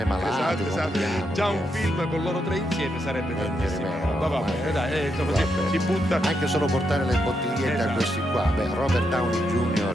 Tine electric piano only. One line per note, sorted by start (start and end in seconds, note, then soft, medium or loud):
0.00 0.21 F#2 medium
0.50 0.89 F#2 medium
0.95 1.34 F#2 medium
1.39 1.83 F#2 medium
1.83 2.22 E2 medium
2.49 2.69 E2 medium
2.71 3.10 E2 loud
3.15 3.74 E2 medium
4.04 4.43 E2 medium
4.47 4.86 E2 medium
4.91 5.31 E2 medium
5.36 6.14 F#2 loud
6.24 6.63 F#2 medium
6.68 7.27 F#2 loud
7.56 7.95 F#2 medium
8.00 8.39 F#2 medium
8.45 8.84 D#2 loud
8.88 9.66 F2 loud
9.77 9.92 F2 medium